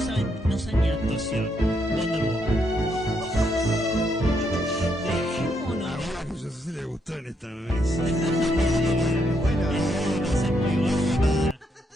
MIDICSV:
0, 0, Header, 1, 10, 480
1, 0, Start_track
1, 0, Tempo, 580271
1, 608, Time_signature, 6, 3, 24, 8
1, 9519, End_track
2, 0, Start_track
2, 0, Title_t, "Violin section"
2, 0, Program_c, 0, 48
2, 0, Note_on_c, 0, 75, 72
2, 349, Note_off_c, 0, 75, 0
2, 612, Note_on_c, 0, 73, 64
2, 1296, Note_off_c, 0, 73, 0
2, 1324, Note_on_c, 0, 76, 69
2, 2045, Note_off_c, 0, 76, 0
2, 2055, Note_on_c, 0, 78, 74
2, 2756, Note_off_c, 0, 78, 0
2, 2776, Note_on_c, 0, 76, 87
2, 3476, Note_off_c, 0, 76, 0
2, 3507, Note_on_c, 0, 74, 85
2, 4202, Note_off_c, 0, 74, 0
2, 4228, Note_on_c, 0, 72, 73
2, 4937, Note_off_c, 0, 72, 0
2, 6360, Note_on_c, 0, 78, 40
2, 6426, Note_off_c, 0, 78, 0
2, 6600, Note_on_c, 0, 78, 36
2, 6666, Note_off_c, 0, 78, 0
2, 6839, Note_on_c, 0, 78, 38
2, 6905, Note_off_c, 0, 78, 0
2, 7088, Note_on_c, 0, 78, 38
2, 7154, Note_off_c, 0, 78, 0
2, 7336, Note_on_c, 0, 78, 36
2, 7402, Note_off_c, 0, 78, 0
2, 7578, Note_on_c, 0, 78, 40
2, 7644, Note_off_c, 0, 78, 0
2, 7810, Note_on_c, 0, 79, 38
2, 7876, Note_off_c, 0, 79, 0
2, 8058, Note_on_c, 0, 79, 42
2, 8125, Note_off_c, 0, 79, 0
2, 8303, Note_on_c, 0, 79, 37
2, 8369, Note_off_c, 0, 79, 0
2, 8539, Note_on_c, 0, 79, 42
2, 8605, Note_off_c, 0, 79, 0
2, 8776, Note_on_c, 0, 79, 39
2, 8843, Note_off_c, 0, 79, 0
2, 9022, Note_on_c, 0, 79, 40
2, 9088, Note_off_c, 0, 79, 0
2, 9262, Note_on_c, 0, 79, 46
2, 9328, Note_off_c, 0, 79, 0
2, 9493, Note_on_c, 0, 79, 45
2, 9519, Note_off_c, 0, 79, 0
2, 9519, End_track
3, 0, Start_track
3, 0, Title_t, "Violin section"
3, 0, Program_c, 1, 48
3, 0, Note_on_c, 1, 75, 60
3, 353, Note_off_c, 1, 75, 0
3, 613, Note_on_c, 1, 73, 59
3, 1297, Note_off_c, 1, 73, 0
3, 1334, Note_on_c, 1, 76, 58
3, 2036, Note_off_c, 1, 76, 0
3, 2046, Note_on_c, 1, 78, 64
3, 2762, Note_on_c, 1, 76, 68
3, 2766, Note_off_c, 1, 78, 0
3, 3484, Note_off_c, 1, 76, 0
3, 3487, Note_on_c, 1, 74, 79
3, 4192, Note_off_c, 1, 74, 0
3, 4198, Note_on_c, 1, 72, 58
3, 4922, Note_off_c, 1, 72, 0
3, 6357, Note_on_c, 1, 76, 65
3, 7771, Note_off_c, 1, 76, 0
3, 7802, Note_on_c, 1, 74, 50
3, 8512, Note_off_c, 1, 74, 0
3, 8512, Note_on_c, 1, 71, 55
3, 9233, Note_on_c, 1, 79, 67
3, 9242, Note_off_c, 1, 71, 0
3, 9519, Note_off_c, 1, 79, 0
3, 9519, End_track
4, 0, Start_track
4, 0, Title_t, "Viola section"
4, 0, Program_c, 2, 48
4, 0, Note_on_c, 2, 55, 54
4, 0, Note_on_c, 2, 60, 53
4, 111, Note_off_c, 2, 55, 0
4, 113, Note_off_c, 2, 60, 0
4, 135, Note_on_c, 2, 53, 40
4, 137, Note_on_c, 2, 58, 38
4, 201, Note_off_c, 2, 53, 0
4, 204, Note_off_c, 2, 58, 0
4, 378, Note_on_c, 2, 55, 43
4, 380, Note_on_c, 2, 60, 44
4, 444, Note_off_c, 2, 55, 0
4, 447, Note_off_c, 2, 60, 0
4, 618, Note_on_c, 2, 64, 54
4, 619, Note_on_c, 2, 57, 47
4, 836, Note_off_c, 2, 64, 0
4, 837, Note_off_c, 2, 57, 0
4, 855, Note_on_c, 2, 55, 36
4, 857, Note_on_c, 2, 62, 35
4, 921, Note_off_c, 2, 55, 0
4, 923, Note_off_c, 2, 62, 0
4, 1093, Note_on_c, 2, 57, 37
4, 1096, Note_on_c, 2, 64, 40
4, 1160, Note_off_c, 2, 57, 0
4, 1162, Note_off_c, 2, 64, 0
4, 1323, Note_on_c, 2, 57, 54
4, 1324, Note_on_c, 2, 64, 51
4, 1548, Note_off_c, 2, 57, 0
4, 1548, Note_off_c, 2, 64, 0
4, 1566, Note_on_c, 2, 55, 41
4, 1572, Note_on_c, 2, 62, 38
4, 1632, Note_off_c, 2, 55, 0
4, 1638, Note_off_c, 2, 62, 0
4, 1815, Note_on_c, 2, 57, 44
4, 1817, Note_on_c, 2, 64, 43
4, 1881, Note_off_c, 2, 57, 0
4, 1883, Note_off_c, 2, 64, 0
4, 2051, Note_on_c, 2, 64, 50
4, 2052, Note_on_c, 2, 57, 54
4, 2272, Note_off_c, 2, 64, 0
4, 2273, Note_off_c, 2, 57, 0
4, 2290, Note_on_c, 2, 55, 36
4, 2290, Note_on_c, 2, 62, 37
4, 2356, Note_off_c, 2, 55, 0
4, 2356, Note_off_c, 2, 62, 0
4, 2528, Note_on_c, 2, 57, 39
4, 2530, Note_on_c, 2, 64, 42
4, 2594, Note_off_c, 2, 57, 0
4, 2596, Note_off_c, 2, 64, 0
4, 2771, Note_on_c, 2, 57, 61
4, 2772, Note_on_c, 2, 64, 66
4, 2992, Note_off_c, 2, 57, 0
4, 2992, Note_off_c, 2, 64, 0
4, 3013, Note_on_c, 2, 62, 46
4, 3015, Note_on_c, 2, 55, 46
4, 3079, Note_off_c, 2, 62, 0
4, 3081, Note_off_c, 2, 55, 0
4, 3255, Note_on_c, 2, 64, 45
4, 3260, Note_on_c, 2, 57, 51
4, 3321, Note_off_c, 2, 64, 0
4, 3326, Note_off_c, 2, 57, 0
4, 3497, Note_on_c, 2, 57, 60
4, 3499, Note_on_c, 2, 65, 60
4, 3715, Note_off_c, 2, 57, 0
4, 3716, Note_off_c, 2, 65, 0
4, 3735, Note_on_c, 2, 55, 47
4, 3735, Note_on_c, 2, 64, 46
4, 3802, Note_off_c, 2, 55, 0
4, 3802, Note_off_c, 2, 64, 0
4, 3978, Note_on_c, 2, 65, 52
4, 3979, Note_on_c, 2, 57, 47
4, 4044, Note_off_c, 2, 65, 0
4, 4045, Note_off_c, 2, 57, 0
4, 4209, Note_on_c, 2, 57, 65
4, 4210, Note_on_c, 2, 65, 70
4, 4431, Note_off_c, 2, 57, 0
4, 4431, Note_off_c, 2, 65, 0
4, 4456, Note_on_c, 2, 55, 42
4, 4456, Note_on_c, 2, 64, 38
4, 4522, Note_off_c, 2, 55, 0
4, 4522, Note_off_c, 2, 64, 0
4, 4693, Note_on_c, 2, 57, 47
4, 4693, Note_on_c, 2, 65, 37
4, 4759, Note_off_c, 2, 57, 0
4, 4759, Note_off_c, 2, 65, 0
4, 6371, Note_on_c, 2, 71, 39
4, 6372, Note_on_c, 2, 74, 39
4, 6437, Note_off_c, 2, 71, 0
4, 6438, Note_off_c, 2, 74, 0
4, 6614, Note_on_c, 2, 71, 38
4, 6614, Note_on_c, 2, 74, 36
4, 6680, Note_off_c, 2, 71, 0
4, 6681, Note_off_c, 2, 74, 0
4, 6844, Note_on_c, 2, 74, 39
4, 6848, Note_on_c, 2, 71, 38
4, 6910, Note_off_c, 2, 74, 0
4, 6914, Note_off_c, 2, 71, 0
4, 7086, Note_on_c, 2, 71, 41
4, 7092, Note_on_c, 2, 74, 37
4, 7152, Note_off_c, 2, 71, 0
4, 7158, Note_off_c, 2, 74, 0
4, 7330, Note_on_c, 2, 71, 35
4, 7331, Note_on_c, 2, 74, 38
4, 7396, Note_off_c, 2, 71, 0
4, 7397, Note_off_c, 2, 74, 0
4, 7572, Note_on_c, 2, 71, 36
4, 7573, Note_on_c, 2, 74, 37
4, 7638, Note_off_c, 2, 71, 0
4, 7639, Note_off_c, 2, 74, 0
4, 7818, Note_on_c, 2, 71, 40
4, 7819, Note_on_c, 2, 74, 42
4, 7884, Note_off_c, 2, 71, 0
4, 7885, Note_off_c, 2, 74, 0
4, 8058, Note_on_c, 2, 71, 37
4, 8061, Note_on_c, 2, 74, 40
4, 8124, Note_off_c, 2, 71, 0
4, 8127, Note_off_c, 2, 74, 0
4, 8292, Note_on_c, 2, 71, 41
4, 8295, Note_on_c, 2, 74, 40
4, 8358, Note_off_c, 2, 71, 0
4, 8361, Note_off_c, 2, 74, 0
4, 8542, Note_on_c, 2, 74, 46
4, 8544, Note_on_c, 2, 71, 42
4, 8609, Note_off_c, 2, 74, 0
4, 8610, Note_off_c, 2, 71, 0
4, 8788, Note_on_c, 2, 74, 39
4, 8792, Note_on_c, 2, 71, 39
4, 8854, Note_off_c, 2, 74, 0
4, 8859, Note_off_c, 2, 71, 0
4, 9030, Note_on_c, 2, 74, 42
4, 9033, Note_on_c, 2, 71, 45
4, 9096, Note_off_c, 2, 74, 0
4, 9099, Note_off_c, 2, 71, 0
4, 9272, Note_on_c, 2, 70, 47
4, 9272, Note_on_c, 2, 75, 46
4, 9338, Note_off_c, 2, 70, 0
4, 9338, Note_off_c, 2, 75, 0
4, 9519, End_track
5, 0, Start_track
5, 0, Title_t, "French horn section"
5, 0, Program_c, 3, 60
5, 0, Note_on_c, 3, 63, 57
5, 342, Note_off_c, 3, 63, 0
5, 602, Note_on_c, 3, 61, 58
5, 1291, Note_off_c, 3, 61, 0
5, 1331, Note_on_c, 3, 64, 64
5, 2030, Note_on_c, 3, 66, 66
5, 2048, Note_off_c, 3, 64, 0
5, 2743, Note_off_c, 3, 66, 0
5, 2778, Note_on_c, 3, 64, 70
5, 3477, Note_off_c, 3, 64, 0
5, 3500, Note_on_c, 3, 62, 70
5, 4199, Note_off_c, 3, 62, 0
5, 4218, Note_on_c, 3, 60, 56
5, 4932, Note_off_c, 3, 60, 0
5, 6372, Note_on_c, 3, 64, 78
5, 7778, Note_off_c, 3, 64, 0
5, 7818, Note_on_c, 3, 62, 58
5, 8535, Note_off_c, 3, 62, 0
5, 8548, Note_on_c, 3, 59, 69
5, 9250, Note_on_c, 3, 67, 85
5, 9260, Note_off_c, 3, 59, 0
5, 9519, Note_off_c, 3, 67, 0
5, 9519, End_track
6, 0, Start_track
6, 0, Title_t, "Trombone section"
6, 0, Program_c, 4, 61
6, 0, Note_on_c, 4, 55, 80
6, 0, Note_on_c, 4, 60, 79
6, 327, Note_off_c, 4, 55, 0
6, 328, Note_off_c, 4, 60, 0
6, 604, Note_on_c, 4, 52, 57
6, 609, Note_on_c, 4, 57, 55
6, 3450, Note_off_c, 4, 52, 0
6, 3453, Note_off_c, 4, 57, 0
6, 3486, Note_on_c, 4, 53, 67
6, 3489, Note_on_c, 4, 57, 69
6, 4893, Note_off_c, 4, 53, 0
6, 4894, Note_off_c, 4, 57, 0
6, 6357, Note_on_c, 4, 62, 46
6, 6362, Note_on_c, 4, 54, 48
6, 7771, Note_off_c, 4, 62, 0
6, 7773, Note_off_c, 4, 54, 0
6, 7811, Note_on_c, 4, 55, 48
6, 7815, Note_on_c, 4, 59, 50
6, 9254, Note_off_c, 4, 59, 0
6, 9256, Note_on_c, 4, 58, 55
6, 9519, Note_off_c, 4, 55, 0
6, 9519, Note_off_c, 4, 58, 0
6, 9519, End_track
7, 0, Start_track
7, 0, Title_t, "Cello section"
7, 0, Program_c, 5, 48
7, 132, Note_on_c, 5, 48, 34
7, 198, Note_off_c, 5, 48, 0
7, 371, Note_on_c, 5, 48, 33
7, 437, Note_off_c, 5, 48, 0
7, 602, Note_on_c, 5, 45, 57
7, 668, Note_off_c, 5, 45, 0
7, 846, Note_on_c, 5, 45, 40
7, 912, Note_off_c, 5, 45, 0
7, 1094, Note_on_c, 5, 45, 37
7, 1161, Note_off_c, 5, 45, 0
7, 1331, Note_on_c, 5, 45, 52
7, 1398, Note_off_c, 5, 45, 0
7, 1576, Note_on_c, 5, 45, 40
7, 1642, Note_off_c, 5, 45, 0
7, 1821, Note_on_c, 5, 45, 38
7, 1887, Note_off_c, 5, 45, 0
7, 2052, Note_on_c, 5, 45, 57
7, 2118, Note_off_c, 5, 45, 0
7, 2291, Note_on_c, 5, 45, 40
7, 2358, Note_off_c, 5, 45, 0
7, 2532, Note_on_c, 5, 45, 41
7, 2598, Note_off_c, 5, 45, 0
7, 2766, Note_on_c, 5, 45, 64
7, 2833, Note_off_c, 5, 45, 0
7, 3006, Note_on_c, 5, 45, 42
7, 3073, Note_off_c, 5, 45, 0
7, 3245, Note_on_c, 5, 45, 45
7, 3312, Note_off_c, 5, 45, 0
7, 3481, Note_on_c, 5, 41, 62
7, 3547, Note_off_c, 5, 41, 0
7, 3723, Note_on_c, 5, 41, 48
7, 3789, Note_off_c, 5, 41, 0
7, 3961, Note_on_c, 5, 41, 49
7, 4027, Note_off_c, 5, 41, 0
7, 4201, Note_on_c, 5, 41, 57
7, 4267, Note_off_c, 5, 41, 0
7, 4443, Note_on_c, 5, 41, 42
7, 4509, Note_off_c, 5, 41, 0
7, 4682, Note_on_c, 5, 41, 39
7, 4749, Note_off_c, 5, 41, 0
7, 6365, Note_on_c, 5, 52, 61
7, 7774, Note_off_c, 5, 52, 0
7, 7811, Note_on_c, 5, 50, 49
7, 8516, Note_off_c, 5, 50, 0
7, 8526, Note_on_c, 5, 47, 55
7, 9249, Note_off_c, 5, 47, 0
7, 9252, Note_on_c, 5, 55, 68
7, 9519, Note_off_c, 5, 55, 0
7, 9519, End_track
8, 0, Start_track
8, 0, Title_t, "Double bass section"
8, 0, Program_c, 6, 48
8, 144, Note_on_c, 6, 36, 37
8, 210, Note_off_c, 6, 36, 0
8, 369, Note_on_c, 6, 36, 36
8, 435, Note_off_c, 6, 36, 0
8, 618, Note_on_c, 6, 33, 50
8, 684, Note_off_c, 6, 33, 0
8, 848, Note_on_c, 6, 33, 38
8, 914, Note_off_c, 6, 33, 0
8, 1093, Note_on_c, 6, 33, 38
8, 1159, Note_off_c, 6, 33, 0
8, 1325, Note_on_c, 6, 33, 53
8, 1392, Note_off_c, 6, 33, 0
8, 1570, Note_on_c, 6, 33, 36
8, 1637, Note_off_c, 6, 33, 0
8, 1811, Note_on_c, 6, 33, 35
8, 1877, Note_off_c, 6, 33, 0
8, 2053, Note_on_c, 6, 33, 57
8, 2119, Note_off_c, 6, 33, 0
8, 2295, Note_on_c, 6, 33, 42
8, 2361, Note_off_c, 6, 33, 0
8, 2530, Note_on_c, 6, 33, 41
8, 2596, Note_off_c, 6, 33, 0
8, 2771, Note_on_c, 6, 33, 58
8, 2837, Note_off_c, 6, 33, 0
8, 3014, Note_on_c, 6, 33, 40
8, 3080, Note_off_c, 6, 33, 0
8, 3255, Note_on_c, 6, 33, 46
8, 3321, Note_off_c, 6, 33, 0
8, 3483, Note_on_c, 6, 29, 65
8, 3549, Note_off_c, 6, 29, 0
8, 3736, Note_on_c, 6, 29, 46
8, 3802, Note_off_c, 6, 29, 0
8, 3974, Note_on_c, 6, 29, 44
8, 4040, Note_off_c, 6, 29, 0
8, 4213, Note_on_c, 6, 29, 57
8, 4279, Note_off_c, 6, 29, 0
8, 4460, Note_on_c, 6, 29, 39
8, 4526, Note_off_c, 6, 29, 0
8, 4687, Note_on_c, 6, 29, 37
8, 4753, Note_off_c, 6, 29, 0
8, 6362, Note_on_c, 6, 35, 49
8, 7000, Note_off_c, 6, 35, 0
8, 7086, Note_on_c, 6, 35, 47
8, 7723, Note_off_c, 6, 35, 0
8, 7801, Note_on_c, 6, 31, 50
8, 8441, Note_off_c, 6, 31, 0
8, 8530, Note_on_c, 6, 31, 50
8, 9166, Note_off_c, 6, 31, 0
8, 9250, Note_on_c, 6, 39, 61
8, 9519, Note_off_c, 6, 39, 0
8, 9519, End_track
9, 0, Start_track
9, 0, Title_t, "Tuba"
9, 0, Program_c, 7, 58
9, 119, Note_on_c, 7, 36, 34
9, 216, Note_off_c, 7, 36, 0
9, 358, Note_on_c, 7, 36, 35
9, 456, Note_off_c, 7, 36, 0
9, 598, Note_on_c, 7, 33, 51
9, 696, Note_off_c, 7, 33, 0
9, 840, Note_on_c, 7, 33, 42
9, 937, Note_off_c, 7, 33, 0
9, 1082, Note_on_c, 7, 33, 36
9, 1179, Note_off_c, 7, 33, 0
9, 1311, Note_on_c, 7, 33, 50
9, 1410, Note_off_c, 7, 33, 0
9, 1560, Note_on_c, 7, 33, 37
9, 1657, Note_off_c, 7, 33, 0
9, 1795, Note_on_c, 7, 33, 40
9, 1893, Note_off_c, 7, 33, 0
9, 2035, Note_on_c, 7, 33, 52
9, 2133, Note_off_c, 7, 33, 0
9, 2284, Note_on_c, 7, 33, 42
9, 2381, Note_off_c, 7, 33, 0
9, 2521, Note_on_c, 7, 33, 39
9, 2618, Note_off_c, 7, 33, 0
9, 2767, Note_on_c, 7, 33, 56
9, 2862, Note_off_c, 7, 33, 0
9, 3007, Note_on_c, 7, 33, 47
9, 3102, Note_off_c, 7, 33, 0
9, 3246, Note_on_c, 7, 33, 48
9, 3342, Note_off_c, 7, 33, 0
9, 3486, Note_on_c, 7, 29, 59
9, 3582, Note_off_c, 7, 29, 0
9, 3726, Note_on_c, 7, 29, 48
9, 3822, Note_off_c, 7, 29, 0
9, 3961, Note_on_c, 7, 29, 44
9, 4058, Note_off_c, 7, 29, 0
9, 4207, Note_on_c, 7, 29, 60
9, 4303, Note_off_c, 7, 29, 0
9, 4439, Note_on_c, 7, 29, 41
9, 4536, Note_off_c, 7, 29, 0
9, 4681, Note_on_c, 7, 29, 40
9, 4778, Note_off_c, 7, 29, 0
9, 6355, Note_on_c, 7, 35, 44
9, 6997, Note_off_c, 7, 35, 0
9, 7072, Note_on_c, 7, 35, 44
9, 7716, Note_off_c, 7, 35, 0
9, 7801, Note_on_c, 7, 31, 44
9, 8441, Note_off_c, 7, 31, 0
9, 8522, Note_on_c, 7, 31, 48
9, 9162, Note_off_c, 7, 31, 0
9, 9242, Note_on_c, 7, 39, 52
9, 9519, Note_off_c, 7, 39, 0
9, 9519, End_track
10, 0, Start_track
10, 0, Title_t, "Taiko and cinematic ensemble drums"
10, 132, Note_on_c, 9, 45, 61
10, 215, Note_off_c, 9, 45, 0
10, 373, Note_on_c, 9, 43, 76
10, 455, Note_off_c, 9, 43, 0
10, 610, Note_on_c, 9, 41, 78
10, 693, Note_off_c, 9, 41, 0
10, 1334, Note_on_c, 9, 41, 59
10, 1416, Note_off_c, 9, 41, 0
10, 2053, Note_on_c, 9, 41, 75
10, 2136, Note_off_c, 9, 41, 0
10, 2775, Note_on_c, 9, 41, 66
10, 2858, Note_off_c, 9, 41, 0
10, 3492, Note_on_c, 9, 41, 52
10, 3575, Note_off_c, 9, 41, 0
10, 6368, Note_on_c, 9, 41, 77
10, 6450, Note_off_c, 9, 41, 0
10, 7086, Note_on_c, 9, 41, 61
10, 7169, Note_off_c, 9, 41, 0
10, 7808, Note_on_c, 9, 41, 76
10, 7891, Note_off_c, 9, 41, 0
10, 8528, Note_on_c, 9, 41, 62
10, 8611, Note_off_c, 9, 41, 0
10, 9253, Note_on_c, 9, 41, 78
10, 9336, Note_off_c, 9, 41, 0
10, 9519, End_track
0, 0, End_of_file